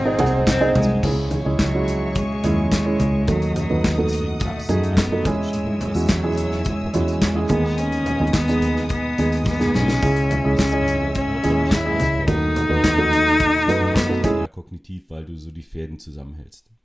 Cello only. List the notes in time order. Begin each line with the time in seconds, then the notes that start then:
Already playing: C4
0.49 C4
0.77 G#3
1.63 F#3
2.19 G#3
2.74 G#3
3.31 F#3
3.59 F#3
4.43 A3
4.71 A3
4.98 B3
5.26 G#3
6.11 F#3
6.67 G#3
7.23 G#3
7.50 B3
7.79 C#4
8.35 B3
8.90 B3
9.47 B3
9.75 C#4
10.59 C#4
11.16 C#4
11.72 E4
12.30 D#4
13.96 B3
14.25 G#3